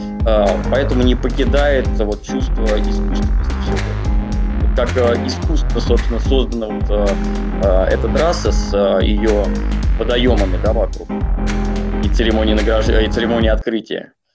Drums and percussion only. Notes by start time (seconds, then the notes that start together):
0.20 kick
0.47 clap, closed hi-hat
0.64 closed hi-hat
0.75 closed hi-hat
0.91 snare
1.02 kick, closed hi-hat
1.30 snare, closed hi-hat
1.34 snare
1.38 snare
1.42 snare
1.47 kick
1.57 clap, closed hi-hat
1.85 kick, closed hi-hat
2.12 closed hi-hat
2.40 kick
2.68 clap, closed hi-hat
2.84 closed hi-hat
2.95 closed hi-hat
3.22 kick, closed hi-hat
3.50 snare, closed hi-hat
3.66 closed hi-hat
3.72 closed hi-hat
3.77 clap, closed hi-hat
3.86 closed hi-hat
4.05 kick, closed hi-hat
4.32 kick, closed hi-hat
4.60 kick
4.77 snare, closed hi-hat
4.88 clap
4.97 clap
5.04 clap, closed hi-hat
5.15 closed hi-hat
5.32 snare
5.42 kick, closed hi-hat
5.70 snare, closed hi-hat
5.87 kick
5.97 clap, closed hi-hat
6.25 kick, closed hi-hat
6.52 closed hi-hat
6.81 kick
7.08 clap, closed hi-hat
7.24 closed hi-hat
7.35 snare, closed hi-hat
7.63 kick, closed hi-hat
7.91 snare, closed hi-hat
8.18 clap, closed hi-hat
8.45 kick, closed hi-hat
9.01 kick
9.28 clap, closed hi-hat
9.44 closed hi-hat
9.55 closed hi-hat
9.72 snare
9.83 kick, closed hi-hat
10.10 snare, closed hi-hat
10.27 kick
10.38 clap, closed hi-hat
10.66 kick, closed hi-hat
10.93 closed hi-hat
11.21 kick
11.48 clap, closed hi-hat
11.65 closed hi-hat
11.76 snare, closed hi-hat
12.03 kick, closed hi-hat
12.31 snare, closed hi-hat
12.59 clap, closed hi-hat
12.86 kick, closed hi-hat
13.13 closed hi-hat
13.41 kick